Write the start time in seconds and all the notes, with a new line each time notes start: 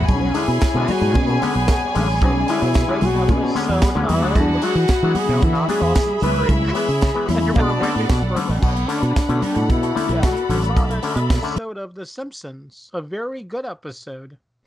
Already playing: C#5 B5
0.08 B1 B2 C#4 G#4 D5 G#5, kick, closed hi-hat, tambourine, muted conga, low conga
0.21 G#3 C#4, muted conga
0.34 D3 G#3 C#4 E4, open hi-hat, tambourine
0.48 B2, tambourine
0.61 muted fingered electric bass stroke, kick, snare, closed hi-hat, tambourine
0.74 B2 D3 G#3 C#4, muted conga
0.88 F#4, open hi-hat, tambourine, high conga, low conga
1.01 G#2 B2, tambourine
1.14 B2 G#3 C#4, kick, closed hi-hat, tambourine, high conga
1.28 B2, tambourine
1.42 D3 G#3 B3 C#4, open hi-hat, tambourine, high conga
1.55 B1
1.68 B2, kick, snare, closed hi-hat, tambourine
1.82 muted conga
1.95 A1 D3 G#3 C#4, open hi-hat, tambourine, high conga, low conga
2.09 G#3 C#4
2.22 B1 B2 C#4, kick, closed hi-hat, tambourine, low conga
2.35 G#3 C#4
2.48 D3 G#3 C#4 E4, open hi-hat, tambourine
2.62 B2, tambourine
2.74 kick, snare, closed hi-hat, tambourine, muted conga
2.88 D3 G#3 C#4, muted conga
3.01 B1 F#4, open hi-hat, tambourine, high conga, low conga
3.15 B2
3.28 B2 G#3 C#4, kick, closed hi-hat, tambourine, muted conga, high conga
3.42 B2
3.55 D3 G#3 B3 C#4, open hi-hat, tambourine, high conga
3.69 E2
3.82 kick, snare, tambourine, muted conga
3.95 D2 D3 G#3 C#4, muted conga
4.08 E2 E3 F#4 E5 F#5 B5, open hi-hat, tambourine, high conga, low conga
4.22 D2 F#3 G#3 D4
4.35 E2 E3 D4, kick, closed hi-hat, tambourine, muted conga, low conga
4.49 G#3 D4
4.62 F#3 G#3 D4 F#4, open hi-hat, tambourine
4.75 E3, tambourine
4.88 kick, snare, closed hi-hat, tambourine
5.03 E3 F#3 G#3 D4
5.15 G#4, open hi-hat, tambourine, high conga, low conga
5.29 B2 E3, tambourine
5.41 E3 G#3 D4 E4, kick, closed hi-hat, tambourine, muted conga, high conga
5.55 E3, tambourine, muted conga
5.68 F#3 G#3 D4 G#4, open hi-hat, tambourine, high conga
5.81 E2
5.95 E3, kick, snare, tambourine
6.08 muted conga
6.22 C#2 E3 G#3 B3 E4 B4 C#5 E5, open hi-hat, tambourine, high conga, low conga
6.35 G#3 B3, tambourine
6.48 C#2 C#3 E4, kick, closed hi-hat, tambourine, low conga
6.61 G#3 B3, muted conga
6.75 E3 G#3 B3 G#4, open hi-hat, tambourine
6.88 C#3, tambourine
7.01 kick, snare, closed hi-hat, tambourine
7.15 E3 G#3 B3
7.29 E2 E4, open hi-hat, tambourine, high conga, low conga
7.41 C#3, tambourine
7.54 B2 A3 B3 C#4 D4 A4 D5 F#5, kick, closed hi-hat, tambourine, high conga
7.68 B2, tambourine
7.82 D3 A3 C#4, open hi-hat, tambourine, high conga
7.96 A2
8.09 B2, kick, snare, tambourine
8.22 B1, muted conga
8.35 D3 A3 C#4, open hi-hat, tambourine, high conga, low conga
8.49 A1 A3 C#4, tambourine
8.58 B2 C#4
8.62 B1 B3 A4 D5 F#5 B5, kick, crash, tambourine
8.75 A3 C#4, closed hi-hat, muted conga
8.88 D3 A3 C#4 D4, open hi-hat, tambourine
9.02 B2, closed hi-hat, tambourine
9.16 kick, snare, tambourine, muted conga
9.29 B2 D3 A3 C#4, closed hi-hat, muted conga
9.42 D4, open hi-hat, tambourine, high conga, low conga
9.55 A2 B2, closed hi-hat, tambourine
9.69 B2 A3 C#4 E4, kick, closed hi-hat, tambourine, high conga
9.82 B2, closed hi-hat, muted conga
9.95 D3 A3 C#4, open hi-hat, tambourine, high conga
10.09 B1, closed hi-hat
10.22 B2 F#4, kick, snare, tambourine, muted conga
10.37 closed hi-hat
10.49 A1 D3 A3 C#4, open hi-hat, tambourine, low conga
10.63 A3 C#4, closed hi-hat
10.76 B1 B2 E5, kick, closed hi-hat, tambourine
10.89 A3 C#4, closed hi-hat, muted conga
11.03 D3 A3 C#4, open hi-hat, tambourine
11.16 B2, closed hi-hat
11.29 kick, snare, tambourine, muted conga
11.43 D3 A3 C#4, closed hi-hat